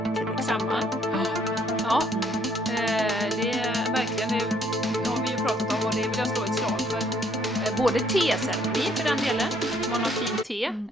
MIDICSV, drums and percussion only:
0, 0, Header, 1, 2, 480
1, 0, Start_track
1, 0, Key_signature, 0, "minor"
1, 0, Tempo, 434783
1, 56, Time_signature, 4, 2, 24, 8
1, 11520, End_track
2, 0, Start_track
2, 0, Title_t, "Drums"
2, 56, Note_on_c, 9, 42, 76
2, 166, Note_off_c, 9, 42, 0
2, 179, Note_on_c, 9, 42, 49
2, 289, Note_off_c, 9, 42, 0
2, 418, Note_on_c, 9, 42, 51
2, 528, Note_off_c, 9, 42, 0
2, 535, Note_on_c, 9, 42, 74
2, 646, Note_off_c, 9, 42, 0
2, 659, Note_on_c, 9, 42, 50
2, 769, Note_off_c, 9, 42, 0
2, 899, Note_on_c, 9, 42, 49
2, 1009, Note_off_c, 9, 42, 0
2, 1015, Note_on_c, 9, 42, 59
2, 1126, Note_off_c, 9, 42, 0
2, 1139, Note_on_c, 9, 42, 49
2, 1249, Note_off_c, 9, 42, 0
2, 1379, Note_on_c, 9, 42, 51
2, 1489, Note_off_c, 9, 42, 0
2, 1496, Note_on_c, 9, 42, 77
2, 1606, Note_off_c, 9, 42, 0
2, 1618, Note_on_c, 9, 42, 50
2, 1729, Note_off_c, 9, 42, 0
2, 1736, Note_on_c, 9, 42, 76
2, 1846, Note_off_c, 9, 42, 0
2, 1859, Note_on_c, 9, 42, 51
2, 1970, Note_off_c, 9, 42, 0
2, 1975, Note_on_c, 9, 42, 83
2, 1976, Note_off_c, 9, 42, 0
2, 1976, Note_on_c, 9, 42, 81
2, 2087, Note_off_c, 9, 42, 0
2, 2100, Note_on_c, 9, 42, 52
2, 2211, Note_off_c, 9, 42, 0
2, 2214, Note_on_c, 9, 42, 69
2, 2216, Note_on_c, 9, 46, 103
2, 2325, Note_off_c, 9, 42, 0
2, 2327, Note_off_c, 9, 46, 0
2, 2339, Note_on_c, 9, 42, 55
2, 2449, Note_off_c, 9, 42, 0
2, 2454, Note_on_c, 9, 38, 111
2, 2454, Note_on_c, 9, 42, 88
2, 2456, Note_off_c, 9, 42, 0
2, 2456, Note_on_c, 9, 42, 81
2, 2564, Note_off_c, 9, 38, 0
2, 2566, Note_off_c, 9, 42, 0
2, 2579, Note_on_c, 9, 42, 55
2, 2690, Note_off_c, 9, 42, 0
2, 2695, Note_on_c, 9, 42, 67
2, 2695, Note_on_c, 9, 46, 100
2, 2805, Note_off_c, 9, 42, 0
2, 2806, Note_off_c, 9, 46, 0
2, 2818, Note_on_c, 9, 42, 43
2, 2819, Note_off_c, 9, 42, 0
2, 2819, Note_on_c, 9, 42, 54
2, 2930, Note_off_c, 9, 42, 0
2, 2935, Note_on_c, 9, 42, 88
2, 3046, Note_off_c, 9, 42, 0
2, 3059, Note_on_c, 9, 42, 53
2, 3169, Note_off_c, 9, 42, 0
2, 3175, Note_on_c, 9, 46, 104
2, 3176, Note_on_c, 9, 42, 66
2, 3285, Note_off_c, 9, 46, 0
2, 3286, Note_off_c, 9, 42, 0
2, 3298, Note_on_c, 9, 42, 54
2, 3409, Note_off_c, 9, 42, 0
2, 3415, Note_on_c, 9, 38, 118
2, 3415, Note_on_c, 9, 42, 88
2, 3416, Note_off_c, 9, 42, 0
2, 3416, Note_on_c, 9, 42, 81
2, 3525, Note_off_c, 9, 38, 0
2, 3526, Note_off_c, 9, 42, 0
2, 3538, Note_on_c, 9, 42, 44
2, 3539, Note_off_c, 9, 42, 0
2, 3539, Note_on_c, 9, 42, 53
2, 3649, Note_off_c, 9, 42, 0
2, 3655, Note_on_c, 9, 42, 66
2, 3656, Note_on_c, 9, 46, 107
2, 3766, Note_off_c, 9, 42, 0
2, 3766, Note_off_c, 9, 46, 0
2, 3779, Note_on_c, 9, 42, 55
2, 3889, Note_off_c, 9, 42, 0
2, 3895, Note_on_c, 9, 42, 87
2, 4005, Note_off_c, 9, 42, 0
2, 4019, Note_on_c, 9, 42, 54
2, 4129, Note_off_c, 9, 42, 0
2, 4135, Note_on_c, 9, 42, 65
2, 4135, Note_on_c, 9, 46, 107
2, 4245, Note_off_c, 9, 42, 0
2, 4246, Note_off_c, 9, 46, 0
2, 4258, Note_on_c, 9, 42, 56
2, 4368, Note_off_c, 9, 42, 0
2, 4374, Note_on_c, 9, 38, 117
2, 4374, Note_on_c, 9, 42, 89
2, 4484, Note_off_c, 9, 38, 0
2, 4484, Note_off_c, 9, 42, 0
2, 4498, Note_on_c, 9, 38, 37
2, 4498, Note_on_c, 9, 42, 57
2, 4608, Note_off_c, 9, 42, 0
2, 4609, Note_off_c, 9, 38, 0
2, 4614, Note_on_c, 9, 46, 106
2, 4615, Note_on_c, 9, 42, 69
2, 4724, Note_off_c, 9, 46, 0
2, 4725, Note_off_c, 9, 42, 0
2, 4738, Note_on_c, 9, 42, 53
2, 4849, Note_off_c, 9, 42, 0
2, 4855, Note_on_c, 9, 42, 63
2, 4965, Note_off_c, 9, 42, 0
2, 4977, Note_on_c, 9, 42, 52
2, 5088, Note_off_c, 9, 42, 0
2, 5094, Note_on_c, 9, 46, 109
2, 5095, Note_on_c, 9, 42, 70
2, 5205, Note_off_c, 9, 42, 0
2, 5205, Note_off_c, 9, 46, 0
2, 5218, Note_on_c, 9, 46, 61
2, 5329, Note_off_c, 9, 46, 0
2, 5334, Note_on_c, 9, 38, 119
2, 5334, Note_on_c, 9, 42, 89
2, 5336, Note_off_c, 9, 42, 0
2, 5336, Note_on_c, 9, 42, 86
2, 5445, Note_off_c, 9, 38, 0
2, 5446, Note_off_c, 9, 42, 0
2, 5459, Note_on_c, 9, 42, 53
2, 5569, Note_off_c, 9, 42, 0
2, 5574, Note_on_c, 9, 38, 42
2, 5574, Note_on_c, 9, 42, 67
2, 5575, Note_on_c, 9, 46, 112
2, 5685, Note_off_c, 9, 38, 0
2, 5685, Note_off_c, 9, 42, 0
2, 5686, Note_off_c, 9, 46, 0
2, 5699, Note_on_c, 9, 42, 56
2, 5809, Note_off_c, 9, 42, 0
2, 5814, Note_on_c, 9, 42, 88
2, 5816, Note_off_c, 9, 42, 0
2, 5816, Note_on_c, 9, 42, 83
2, 5926, Note_off_c, 9, 42, 0
2, 5939, Note_on_c, 9, 42, 52
2, 6049, Note_off_c, 9, 42, 0
2, 6054, Note_on_c, 9, 42, 69
2, 6055, Note_on_c, 9, 46, 112
2, 6165, Note_off_c, 9, 42, 0
2, 6166, Note_off_c, 9, 46, 0
2, 6180, Note_on_c, 9, 42, 54
2, 6290, Note_off_c, 9, 42, 0
2, 6295, Note_on_c, 9, 38, 115
2, 6295, Note_on_c, 9, 42, 87
2, 6297, Note_off_c, 9, 42, 0
2, 6297, Note_on_c, 9, 42, 81
2, 6405, Note_off_c, 9, 38, 0
2, 6407, Note_off_c, 9, 42, 0
2, 6419, Note_on_c, 9, 42, 55
2, 6530, Note_off_c, 9, 42, 0
2, 6534, Note_on_c, 9, 42, 68
2, 6537, Note_on_c, 9, 46, 112
2, 6645, Note_off_c, 9, 42, 0
2, 6647, Note_off_c, 9, 46, 0
2, 6658, Note_on_c, 9, 42, 44
2, 6659, Note_off_c, 9, 42, 0
2, 6659, Note_on_c, 9, 42, 53
2, 6770, Note_off_c, 9, 42, 0
2, 6775, Note_on_c, 9, 42, 88
2, 6777, Note_off_c, 9, 42, 0
2, 6777, Note_on_c, 9, 42, 62
2, 6887, Note_off_c, 9, 42, 0
2, 6900, Note_on_c, 9, 42, 52
2, 7011, Note_off_c, 9, 42, 0
2, 7015, Note_on_c, 9, 42, 69
2, 7016, Note_on_c, 9, 46, 111
2, 7126, Note_off_c, 9, 42, 0
2, 7127, Note_off_c, 9, 46, 0
2, 7140, Note_on_c, 9, 42, 55
2, 7250, Note_off_c, 9, 42, 0
2, 7255, Note_on_c, 9, 38, 117
2, 7255, Note_on_c, 9, 42, 89
2, 7257, Note_off_c, 9, 42, 0
2, 7257, Note_on_c, 9, 42, 83
2, 7366, Note_off_c, 9, 38, 0
2, 7368, Note_off_c, 9, 42, 0
2, 7379, Note_on_c, 9, 42, 53
2, 7490, Note_off_c, 9, 42, 0
2, 7495, Note_on_c, 9, 42, 68
2, 7496, Note_on_c, 9, 46, 110
2, 7606, Note_off_c, 9, 42, 0
2, 7607, Note_off_c, 9, 46, 0
2, 7620, Note_on_c, 9, 42, 54
2, 7731, Note_off_c, 9, 42, 0
2, 7736, Note_on_c, 9, 42, 88
2, 7737, Note_off_c, 9, 42, 0
2, 7737, Note_on_c, 9, 42, 80
2, 7847, Note_off_c, 9, 42, 0
2, 7860, Note_on_c, 9, 42, 51
2, 7970, Note_off_c, 9, 42, 0
2, 7975, Note_on_c, 9, 42, 68
2, 7977, Note_on_c, 9, 46, 110
2, 8085, Note_off_c, 9, 42, 0
2, 8087, Note_off_c, 9, 46, 0
2, 8100, Note_on_c, 9, 42, 52
2, 8211, Note_off_c, 9, 42, 0
2, 8216, Note_on_c, 9, 38, 119
2, 8216, Note_on_c, 9, 42, 89
2, 8217, Note_off_c, 9, 42, 0
2, 8217, Note_on_c, 9, 42, 78
2, 8326, Note_off_c, 9, 38, 0
2, 8327, Note_off_c, 9, 42, 0
2, 8339, Note_on_c, 9, 38, 38
2, 8340, Note_on_c, 9, 42, 54
2, 8449, Note_off_c, 9, 38, 0
2, 8451, Note_off_c, 9, 42, 0
2, 8455, Note_on_c, 9, 42, 69
2, 8456, Note_on_c, 9, 46, 108
2, 8566, Note_off_c, 9, 42, 0
2, 8567, Note_off_c, 9, 46, 0
2, 8580, Note_on_c, 9, 42, 51
2, 8691, Note_off_c, 9, 42, 0
2, 8696, Note_on_c, 9, 42, 90
2, 8697, Note_off_c, 9, 42, 0
2, 8697, Note_on_c, 9, 42, 60
2, 8808, Note_off_c, 9, 42, 0
2, 8820, Note_on_c, 9, 42, 49
2, 8930, Note_off_c, 9, 42, 0
2, 8936, Note_on_c, 9, 42, 69
2, 8937, Note_on_c, 9, 46, 106
2, 9047, Note_off_c, 9, 42, 0
2, 9047, Note_off_c, 9, 46, 0
2, 9059, Note_on_c, 9, 46, 63
2, 9170, Note_off_c, 9, 46, 0
2, 9176, Note_on_c, 9, 38, 120
2, 9176, Note_on_c, 9, 42, 91
2, 9177, Note_off_c, 9, 42, 0
2, 9177, Note_on_c, 9, 42, 79
2, 9287, Note_off_c, 9, 38, 0
2, 9287, Note_off_c, 9, 42, 0
2, 9300, Note_on_c, 9, 42, 50
2, 9411, Note_off_c, 9, 42, 0
2, 9417, Note_on_c, 9, 38, 41
2, 9417, Note_on_c, 9, 42, 68
2, 9417, Note_on_c, 9, 46, 110
2, 9527, Note_off_c, 9, 38, 0
2, 9527, Note_off_c, 9, 42, 0
2, 9527, Note_off_c, 9, 46, 0
2, 9542, Note_on_c, 9, 42, 51
2, 9652, Note_off_c, 9, 42, 0
2, 9656, Note_on_c, 9, 42, 88
2, 9658, Note_off_c, 9, 42, 0
2, 9658, Note_on_c, 9, 38, 49
2, 9658, Note_on_c, 9, 42, 77
2, 9658, Note_on_c, 9, 82, 45
2, 9769, Note_off_c, 9, 38, 0
2, 9769, Note_off_c, 9, 42, 0
2, 9769, Note_off_c, 9, 82, 0
2, 9780, Note_on_c, 9, 42, 50
2, 9780, Note_on_c, 9, 82, 30
2, 9891, Note_off_c, 9, 42, 0
2, 9891, Note_off_c, 9, 82, 0
2, 9896, Note_on_c, 9, 42, 68
2, 9897, Note_on_c, 9, 46, 106
2, 9897, Note_on_c, 9, 82, 78
2, 10007, Note_off_c, 9, 42, 0
2, 10008, Note_off_c, 9, 46, 0
2, 10008, Note_off_c, 9, 82, 0
2, 10021, Note_on_c, 9, 42, 51
2, 10021, Note_on_c, 9, 82, 34
2, 10131, Note_off_c, 9, 42, 0
2, 10131, Note_off_c, 9, 82, 0
2, 10136, Note_on_c, 9, 38, 115
2, 10136, Note_on_c, 9, 42, 88
2, 10137, Note_off_c, 9, 38, 0
2, 10137, Note_off_c, 9, 42, 0
2, 10137, Note_on_c, 9, 38, 51
2, 10137, Note_on_c, 9, 42, 77
2, 10137, Note_on_c, 9, 82, 45
2, 10248, Note_off_c, 9, 38, 0
2, 10248, Note_off_c, 9, 42, 0
2, 10248, Note_off_c, 9, 82, 0
2, 10261, Note_on_c, 9, 42, 51
2, 10371, Note_off_c, 9, 42, 0
2, 10376, Note_on_c, 9, 42, 70
2, 10377, Note_on_c, 9, 46, 106
2, 10377, Note_on_c, 9, 82, 77
2, 10486, Note_off_c, 9, 42, 0
2, 10488, Note_off_c, 9, 46, 0
2, 10488, Note_off_c, 9, 82, 0
2, 10499, Note_on_c, 9, 42, 43
2, 10500, Note_off_c, 9, 42, 0
2, 10500, Note_on_c, 9, 42, 49
2, 10500, Note_on_c, 9, 82, 34
2, 10611, Note_off_c, 9, 42, 0
2, 10611, Note_off_c, 9, 82, 0
2, 10616, Note_on_c, 9, 42, 91
2, 10617, Note_off_c, 9, 42, 0
2, 10617, Note_on_c, 9, 38, 53
2, 10617, Note_on_c, 9, 42, 57
2, 10617, Note_on_c, 9, 82, 44
2, 10727, Note_off_c, 9, 38, 0
2, 10727, Note_off_c, 9, 42, 0
2, 10727, Note_off_c, 9, 82, 0
2, 10739, Note_on_c, 9, 42, 48
2, 10850, Note_off_c, 9, 42, 0
2, 10855, Note_on_c, 9, 42, 70
2, 10855, Note_on_c, 9, 46, 108
2, 10855, Note_on_c, 9, 82, 78
2, 10965, Note_off_c, 9, 42, 0
2, 10966, Note_off_c, 9, 46, 0
2, 10966, Note_off_c, 9, 82, 0
2, 10978, Note_on_c, 9, 42, 51
2, 10978, Note_on_c, 9, 82, 33
2, 11089, Note_off_c, 9, 42, 0
2, 11089, Note_off_c, 9, 82, 0
2, 11095, Note_on_c, 9, 38, 120
2, 11095, Note_on_c, 9, 42, 91
2, 11095, Note_on_c, 9, 82, 45
2, 11205, Note_off_c, 9, 82, 0
2, 11206, Note_off_c, 9, 38, 0
2, 11206, Note_off_c, 9, 42, 0
2, 11218, Note_on_c, 9, 42, 50
2, 11219, Note_off_c, 9, 42, 0
2, 11219, Note_on_c, 9, 42, 45
2, 11329, Note_off_c, 9, 42, 0
2, 11335, Note_on_c, 9, 42, 68
2, 11336, Note_on_c, 9, 46, 106
2, 11336, Note_on_c, 9, 82, 79
2, 11445, Note_off_c, 9, 42, 0
2, 11446, Note_off_c, 9, 46, 0
2, 11446, Note_off_c, 9, 82, 0
2, 11458, Note_on_c, 9, 42, 49
2, 11458, Note_on_c, 9, 82, 34
2, 11520, Note_off_c, 9, 42, 0
2, 11520, Note_off_c, 9, 82, 0
2, 11520, End_track
0, 0, End_of_file